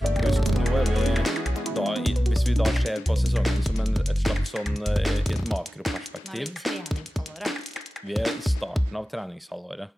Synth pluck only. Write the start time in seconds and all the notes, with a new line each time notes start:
0.06 A3
0.16 G4
0.26 D4
0.36 A4
0.46 G#3
0.56 B3
0.66 C#4
0.76 G#4
0.86 G#3
0.96 B3
1.06 C#4
1.16 E4
1.26 G#3
1.36 E4
1.46 G#4
1.56 G#3
1.66 E4
1.76 G#3
1.86 E4
1.96 B3
2.06 B3
2.16 B4
2.26 F#4
2.36 D5
2.46 B3
2.56 D4
2.66 F#4
2.76 D5
2.86 B3
2.96 D4
3.06 F#4
3.16 B4
3.26 B3
3.36 B4
3.46 F#4
3.56 D5